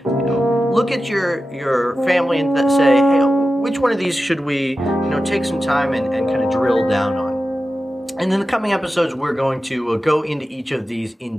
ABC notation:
X:1
M:4/4
L:1/8
Q:"Swing" 1/4=44
K:Fm
V:1 name="Grand piano"
z8 | z2 [Begbe'g'b']6 |]
V:2 name="Grand piano" clef=bass
[C,D,G,B,=E]8 | [F,,F,A,EG]8 |]
V:3 name="Trombone"
B,2 z C D3 z | C8 |]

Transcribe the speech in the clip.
You know, look at your your family and th- say, hey, which one of these should we, you know, take some time and, and kind of drill down on. And in the coming episodes, we're going to uh, go into each of these in